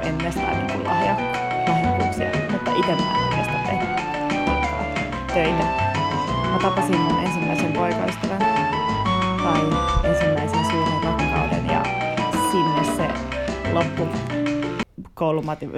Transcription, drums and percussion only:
0.03 high bongo, high conga, long guiro, maracas
0.19 high conga, high timbale, claves
0.36 high bongo, high conga, short guiro, maracas
0.53 high conga, short guiro, maracas
0.69 high bongo, high conga, high timbale, long guiro, claves, maracas
0.85 high conga, high timbale
1.01 high bongo, low bongo, high conga, high timbale, short guiro, maracas
1.18 high conga, short guiro, maracas
1.34 high bongo, high conga, high timbale, long guiro, claves, maracas
1.51 high conga, high timbale
1.67 high bongo, high conga, high timbale, short guiro, claves, maracas
1.84 high conga, short guiro, maracas
2.00 high bongo, high conga, high timbale, long guiro, maracas
2.17 high bongo, high conga
2.33 high bongo, low bongo, low conga, high timbale, low timbale, short guiro, claves, maracas
2.49 high bongo, low conga, high timbale, short guiro, maracas
2.66 high bongo, high conga, high timbale, long guiro, maracas
2.82 high conga, high timbale, claves, maracas
2.99 high bongo, high conga, short guiro, maracas
3.15 high conga, high timbale, short guiro, maracas
3.31 high bongo, high conga, low conga, high timbale, long guiro, claves, maracas
3.48 high conga, low conga, high timbale, maracas
3.64 high bongo, low bongo, high conga, short guiro, maracas
3.80 high conga, high timbale, short guiro, maracas
3.97 high bongo, high conga, high timbale, long guiro, claves, maracas
4.14 high bongo, high conga, high timbale, maracas
4.30 high bongo, high conga, high timbale, short guiro, claves, maracas
4.47 high conga, short guiro, maracas
4.63 high bongo, high conga, high timbale, long guiro, maracas
4.80 high bongo, high conga, maracas
4.96 high bongo, low bongo, high conga, high timbale, low timbale, short guiro, claves, maracas
5.12 high conga, high timbale, short guiro, maracas
5.29 high bongo, high conga, high timbale, long guiro, maracas
5.45 high timbale, claves, maracas
5.62 high bongo, high conga, short guiro, maracas
5.78 high conga, high timbale, short guiro, maracas
5.94 high bongo, high conga, low conga, high timbale, long guiro, claves, maracas
6.11 high conga, low conga, high timbale, maracas
6.27 high bongo, low bongo, high conga, low timbale, short guiro, maracas
6.44 high conga, high timbale, short guiro, maracas
6.60 high bongo, high timbale, long guiro, claves, maracas
6.76 high conga, high timbale, maracas
6.93 high bongo, high conga, high timbale, short guiro, claves, maracas
7.09 high conga, short guiro, maracas
7.26 low bongo, high conga, high timbale, long guiro, maracas
7.42 low bongo, high conga, maracas
7.58 low bongo, high conga, high timbale, low timbale, short guiro, claves, maracas
7.75 low bongo, high timbale, short guiro, maracas
7.91 high bongo, high conga, high timbale, long guiro, maracas
8.07 high conga, high timbale, claves, maracas
8.23 high bongo, high conga, short guiro, maracas
8.39 high conga, high timbale, short guiro, maracas
8.56 high bongo, high conga, low conga, high timbale, claves, maracas
8.73 high conga, low conga, high timbale, maracas
8.89 high bongo, low bongo, high conga, short guiro, maracas
9.05 high conga, high timbale, short guiro, maracas
9.22 high bongo, high conga, high timbale, long guiro, claves, maracas
9.38 high bongo, high conga, high timbale, maracas
9.54 high bongo, high conga, high timbale, short guiro, claves, maracas
9.71 high conga, short guiro, maracas
9.88 high bongo, high conga, high timbale, long guiro, maracas
10.04 high bongo, high conga, maracas
10.20 high bongo, low bongo, high conga, high timbale, short guiro, claves, maracas
10.37 high conga, high timbale, short guiro, maracas
10.53 high bongo, high conga, high timbale, long guiro, maracas
10.70 high conga, high timbale, claves, maracas
10.86 high bongo, high conga, short guiro, maracas
11.02 high conga, high timbale, short guiro, maracas
11.19 high bongo, high conga, low conga, high timbale, claves, maracas
11.36 high conga, low conga, high timbale, maracas
11.52 high bongo, low bongo, high conga, short guiro, maracas
11.68 high conga, high timbale, short guiro, maracas
11.84 high bongo, high conga, high timbale, long guiro, claves, maracas
12.01 high bongo, high conga, high timbale, maracas
12.17 high bongo, high conga, high timbale, short guiro, claves, maracas
12.33 high conga, high timbale, short guiro, maracas
12.44 high timbale
12.50 high bongo, high conga, long guiro, maracas
12.66 high bongo, high conga, maracas
12.77 low timbale
12.83 low bongo, high conga, short guiro, claves, maracas
12.88 low timbale
12.99 low bongo, high conga, short guiro, maracas
13.10 low timbale
13.15 high bongo, high conga, high timbale, long guiro, maracas
13.32 high conga, high timbale, claves, maracas
13.48 high bongo, high conga, short guiro, maracas
13.65 high conga, high timbale, short guiro, maracas
13.81 high bongo, high conga, low conga, high timbale, long guiro, claves, maracas
13.97 high conga, low conga, high timbale, maracas
14.13 high bongo, low bongo, high conga, short guiro, maracas
14.30 high timbale, short guiro, maracas
14.46 high bongo, high conga, high timbale, long guiro, claves, maracas
14.62 high conga, high timbale, maracas
14.79 high bongo, high conga, high timbale, short guiro, claves, maracas

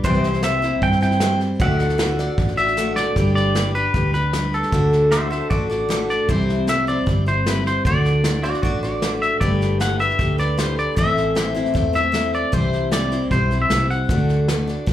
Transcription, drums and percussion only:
0.04 kick, snare
0.14 snare
0.23 snare
0.33 snare
0.43 snare, hi-hat pedal
0.62 snare
0.82 kick, snare
0.92 snare
1.01 snare
1.11 snare
1.20 snare, hi-hat pedal
1.40 snare
1.59 kick, snare
1.79 snare
1.89 snare
1.99 snare, hi-hat pedal
2.18 snare
2.38 kick, snare
2.48 snare
2.57 snare
2.67 snare
2.77 snare, hi-hat pedal
2.96 snare
3.16 kick, snare
3.36 snare
3.55 snare, hi-hat pedal
3.74 snare
3.94 kick, snare
4.13 snare
4.33 snare, hi-hat pedal
4.53 snare
4.63 snare
4.72 kick, snare
4.92 snare
5.11 snare, hi-hat pedal
5.31 snare
5.51 kick, snare
5.70 snare
5.90 snare, hi-hat pedal
6.09 snare
6.29 kick, snare
6.49 snare
6.68 snare, hi-hat pedal
6.88 snare
7.07 kick, snare
7.27 snare
7.46 snare, hi-hat pedal
7.66 snare
7.85 kick, snare
8.05 snare
8.24 snare, hi-hat pedal
8.44 snare
8.54 snare
8.63 kick, snare
8.83 snare
9.02 snare, hi-hat pedal
9.22 snare
9.41 kick, snare
9.61 snare
9.80 snare, hi-hat pedal
10.00 snare
10.10 snare
10.19 kick, snare
10.39 snare
10.58 snare, hi-hat pedal
10.78 snare
10.97 kick, snare
11.17 snare
11.36 snare, hi-hat pedal
11.55 snare
11.65 snare
11.75 kick, snare
11.94 snare
12.14 snare, hi-hat pedal
12.33 snare
12.53 kick, snare
12.72 snare
12.92 snare, hi-hat pedal
13.11 snare
13.31 kick, snare
13.51 snare
13.70 snare, hi-hat pedal
13.90 snare
14.09 kick, snare
14.29 snare
14.48 snare, hi-hat pedal
14.68 snare
14.87 kick, snare

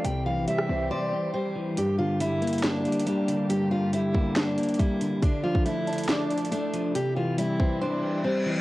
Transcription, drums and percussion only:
0.05 closed hi-hat
0.48 closed hi-hat
0.58 cross-stick
1.77 closed hi-hat
2.20 closed hi-hat
2.42 closed hi-hat
2.47 closed hi-hat
2.53 closed hi-hat
2.58 closed hi-hat
2.64 snare, closed hi-hat
2.85 closed hi-hat
2.92 closed hi-hat
3.00 closed hi-hat
3.07 closed hi-hat
3.28 closed hi-hat
3.50 closed hi-hat
3.93 closed hi-hat
4.15 kick
4.36 snare, closed hi-hat
4.58 closed hi-hat
4.63 closed hi-hat
4.69 closed hi-hat
4.74 closed hi-hat
4.79 kick, closed hi-hat
5.01 closed hi-hat
5.23 kick, closed hi-hat
5.55 kick
5.66 closed hi-hat
5.87 closed hi-hat
5.93 closed hi-hat
5.98 closed hi-hat
6.03 closed hi-hat
6.09 snare, closed hi-hat
6.30 closed hi-hat
6.38 closed hi-hat
6.45 closed hi-hat
6.52 closed hi-hat
6.74 closed hi-hat
6.95 closed hi-hat
7.38 closed hi-hat
7.60 kick

